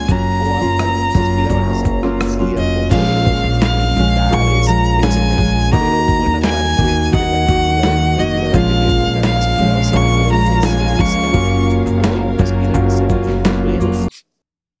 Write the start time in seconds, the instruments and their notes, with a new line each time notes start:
Already playing: violin G#5
0.08 upright bass F#1, steel-string acoustic guitar F#3 A#3 C#4 F4, violin A#5, kick, shaker
0.45 shaker
0.61 upright bass F#1, steel-string acoustic guitar A#3 C#4 F4, shaker
0.79 cross-stick, shaker
1.14 upright bass F#1, steel-string acoustic guitar F#3 A#3 C#4 F4, kick, shaker
1.49 upright bass F#1, steel-string acoustic guitar F#3 A#3 C#4 F4, kick, shaker
1.85 kick, shaker
2.03 steel-string acoustic guitar F#3 A#3 C#4 F4, cross-stick
2.21 cross-stick, shaker
2.39 steel-string acoustic guitar F#3 A#3 C#4 F4
2.56 upright bass F1, violin D#5, shaker
2.90 upright bass A#1, steel-string acoustic guitar A#2 F3 G#3 C#4 G#4, reed electric piano C#4 F4 G#4 A#4 F5, violin F5, kick, crash, shaker
3.26 kick, shaker
3.44 upright bass A#1
3.61 violin F5, snare, shaker
3.97 upright bass A#1, steel-string acoustic guitar F3 G#3 C#4 G#4, shaker
4.31 upright bass A#1, reed electric piano C#4 F4 G#4 A#4 F5, violin C#6, shaker
4.67 steel-string acoustic guitar F3 G#3 C#4 G#4, violin A#5, shaker
4.85 shaker
5.01 steel-string acoustic guitar F3 G#3 C#4 G#4, violin G#5, snare, shaker
5.36 upright bass A#1, steel-string acoustic guitar F3 G#3 C#4 G#4, kick, shaker
5.72 upright bass D#2, steel-string acoustic guitar D#3 A#3 D#4 F#4, reed electric piano F#4 A#4 D#5, violin A#5, kick, shaker
6.08 kick, shaker
6.26 upright bass D#2
6.43 violin G#5, snare, shaker
6.77 upright bass D#2, steel-string acoustic guitar D#3 A#3 D#4 F#4, kick, shaker
7.12 upright bass D#2, reed electric piano F#4 A#4 D#5, violin F#5, kick, shaker
7.46 steel-string acoustic guitar D#3 A#3 D#4 F#4, kick, shaker
7.65 shaker
7.82 steel-string acoustic guitar D#3 A#3 D#4 F#4, snare, shaker
8.17 upright bass F1, steel-string acoustic guitar D#3 A#3 D#4 F#4, violin D#5, shaker
8.52 upright bass A#1, steel-string acoustic guitar A#2 F3 G#3 C#4 F4, string section C#3 F3 G#3 A#3 F5, reed electric piano C#4 F4 G#4 A#4 F5, violin F5, kick, shaker
8.89 kick, shaker
9.07 upright bass A#1
9.23 violin F5, snare, shaker
9.58 upright bass A#1, steel-string acoustic guitar F3 G#3 C#4 F4, shaker
9.93 upright bass A#1, reed electric piano C#4 F4 G#4 A#4 F5, violin C#6, shaker
10.28 steel-string acoustic guitar F3 G#3 C#4 F4, shaker
10.32 violin A#5
10.46 shaker
10.63 steel-string acoustic guitar F3 G#3 C#4 F4, violin G#5, snare, shaker
10.98 upright bass C#2, steel-string acoustic guitar F3 G#3 C#4 F4, violin C#6, kick, shaker
11.33 upright bass F#1, steel-string acoustic guitar F#3 A#3 C#4 F4, string section F#3 A#4, reed electric piano C#4 F4 F#4 A#4 F5, kick, shaker
11.70 shaker
11.86 upright bass F#1, shaker
12.03 snare, shaker
12.38 upright bass F#1, steel-string acoustic guitar F#3 A#3 C#4 F4, kick, shaker
12.74 upright bass F#1, reed electric piano C#4 F4 F#4 A#4 F5, kick, shaker
13.09 steel-string acoustic guitar F#3 A#3 C#4 F4, kick, shaker
13.27 snare
13.44 steel-string acoustic guitar F#3 A#3 C#4 F4, snare, shaker
13.80 upright bass F1, steel-string acoustic guitar F#3 A#3 C#4 F4, shaker